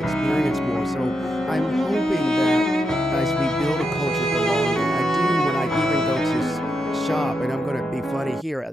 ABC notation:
X:1
M:3/4
L:1/16
Q:1/4=64
K:C#m
V:1 name="Cello"
D2 C2 ^B,4 D4 | E4 G4 F4 | E2 D B, C4 z4 |]
V:2 name="Grand piano" clef=bass
^B,,, F, G, F, G, F, G, F, D F, G, F, | C,, E, E E, F, E, E E, C E, G, E, | [A,,,A,,] G, E, G, A, G, E, G, E, G, C G, |]